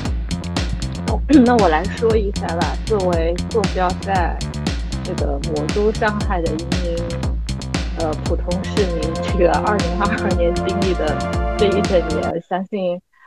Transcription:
<<
  \new Staff \with { instrumentName = "Analog synth pad" } { \time 4/4 \key f \major \tempo 4 = 117 << { r1 | r1 | r1 | r1 |
<a f' f''>1~ | <a f' f''>1 | } \\ { r1 | r1 | r1 | r1 |
c''1 | d''1 | } >> }
  \new Staff \with { instrumentName = "Fingered electric bass" } { \clef bass \time 4/4 \key f \major r8 f,16 f,16 r8 c,16 f,16 r8 f,16 f,16 r8 f,16 f,16 | r8 f,16 f,16 r8 c,16 f,16 r8 f,16 f,16 r8 f,16 f,16 | r8 d,16 d,16 r8 c,16 d,16 r8 d,16 d,16 r8 d,16 d,16 | r8 c,16 c,16 r8 bes,,16 c,16 r8 c,16 c,16 r8 g,,16 c,16 |
r8 f,16 f,16 r8 c,16 f,16 r8 f,16 f,16 r8 f,16 f,16 | r8 f,16 f,16 r8 c,16 f,16 r8 f,16 f,16 r8 f,16 f,16 | }
  \new DrumStaff \with { instrumentName = "Drums" } \drummode { \time 4/4 <hh bd>8 hh16 hh16 <hh bd sn>16 hh16 hh16 hh16 <hh bd>8 hh16 hh16 <hh bd sn>8 hh16 hh16 | <hh bd>8 hh16 hh16 <hh bd sn>16 hh16 hh16 hh16 <hh bd>8 hh16 hh16 <hh bd sn>8 hh16 hh16 | <hh bd>8 hh16 hh16 <hh bd sn>16 hh16 hh16 hh16 <hh bd>8 hh16 hh16 <hh bd sn>8 hh16 hh16 | <hh bd>8 hh16 hh16 <hh bd sn>16 hh16 hh16 hh16 <hh bd>8 hh16 hh16 <hh bd sn>8 hh16 hh16 |
<hh bd>8 hh16 hh16 <hh bd sn>16 hh16 hh16 hh16 <hh bd>8 hh16 hh16 <hh bd sn>8 hh16 hh16 | <hh bd>8 hh16 hh16 <hh bd sn>16 hh16 hh16 hh16 <hh bd>8 hh16 hh16 <hh bd sn>8 hh16 hh16 | }
>>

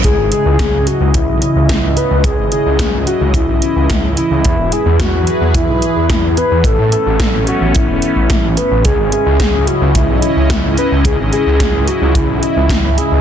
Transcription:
<<
  \new Staff \with { instrumentName = "Soft synth lead" } { \time 4/4 \key cis \minor \tempo 4 = 109 gis'8 gis'4 fis'8 e'4. b'8 | gis'8 gis'4 fis'8 e'4. e'8~ | e'8 gis'8 fis'4 e'4. b'8 | a'8 a'4 fis'8 e'4. b'8 |
gis'8 gis'4 fis'8 e'4. b'8 | gis'8 gis'4 fis'8 e'4. gis'8 | }
  \new Staff \with { instrumentName = "Analog synth pad" } { \time 4/4 \key cis \minor <cis cis' e' dis''>1~ | <cis cis' e' dis''>1 | <e gis' b'>1 | <a b cis'>1 |
<cis cis' e' dis''>1~ | <cis cis' e' dis''>1 | }
  \new Staff \with { instrumentName = "Detuned saw bass" } { \clef bass \time 4/4 \key cis \minor cis,16 gis,,16 r16 cis,16 cis,16 cis,16 r16 cis,16 cis,16 b,,16 r16 cis,16 cis,16 cis,16 r16 cis,16 | cis,16 gis,,16 r16 cis,16 cis,16 cis,16 r16 cis,16 cis,16 b,,16 r16 cis,16 cis,16 cis,16 r16 cis,16 | e,16 e,,16 r16 e,16 e,16 e,16 r16 e,16 e,16 b,,16 r16 e,16 e,16 e,16 r16 e,16 | a,,16 a,16 r16 a,,16 a,,16 a,,16 r16 a,,16 a,,16 e,,16 r16 a,,16 a,,16 a,,16 r16 a,,16 |
cis,16 gis,,16 r16 cis,16 cis,16 cis,16 r16 cis,16 cis,16 b,,16 r16 cis,16 cis,16 cis,16 r16 cis,16 | cis,16 gis,,16 r16 cis,16 cis,16 cis,16 r16 cis,16 cis,16 b,,16 r16 cis,16 cis,16 cis,16 r16 cis,16 | }
  \new DrumStaff \with { instrumentName = "Drums" } \drummode { \time 4/4 <hh bd>8 hh8 <hh bd sn>8 hh8 <hh bd>8 hh8 <hh bd sn>8 hh8 | <hh bd>8 hh8 <hh bd sn>8 hh8 <hh bd>8 hh8 <hh bd sn>8 hh8 | <hh bd>8 hh8 <hh bd sn>8 hh8 <hh bd>8 hh8 <hh bd sn>8 hh8 | <hh bd>8 hh8 <hh bd sn>8 hh8 <hh bd>8 hh8 <hh bd sn>8 hh8 |
<hh bd>8 hh8 <hh bd sn>8 hh8 <hh bd>8 hh8 <hh bd sn>8 hh8 | <hh bd>8 hh8 <hh bd sn>8 hh8 <hh bd>8 hh8 <hh bd sn>8 hh8 | }
>>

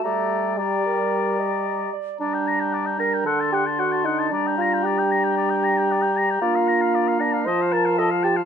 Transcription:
<<
  \new Staff \with { instrumentName = "Flute" } { \time 4/4 \key g \minor \tempo 4 = 114 bes''4 bes''2~ bes''8 r8 | bes''2 c'''2 | bes''1~ | bes''2 a''2 | }
  \new Staff \with { instrumentName = "Oboe" } { \time 4/4 \key g \minor d''4 d''2~ d''8 r8 | d''16 g''16 bes''16 g''16 d''16 g''16 bes''16 g''16 fis''16 a''16 fis''16 a''16 fis''16 a''16 fis''16 a''16 | d''16 g''16 bes''16 g''16 d''16 g''16 bes''16 g''16 d''16 g''16 bes''16 g''16 d''16 g''16 bes''16 g''16 | d''16 f''16 bes''16 f''16 d''16 f''16 bes''16 f''16 ees''16 f''16 a''16 f''16 ees''16 f''16 a''16 f''16 | }
  \new Staff \with { instrumentName = "Clarinet" } { \time 4/4 \key g \minor g'4 g'8 bes'4 ees''4 d''8 | d'1~ | d'1 | d'2 f'2 | }
  \new Staff \with { instrumentName = "Bassoon" } { \time 4/4 \key g \minor a4 g2~ g8 r8 | d'4. bes'8 a'8 g'8 fis'8 ees'8 | d'8 f'8 g'2. | f'4. d'8 c''8 bes'8 a'8 g'8 | }
  \new Staff \with { instrumentName = "French horn" } { \clef bass \time 4/4 \key g \minor g2.~ g8 r8 | g2 d2 | g1 | bes2 f2 | }
>>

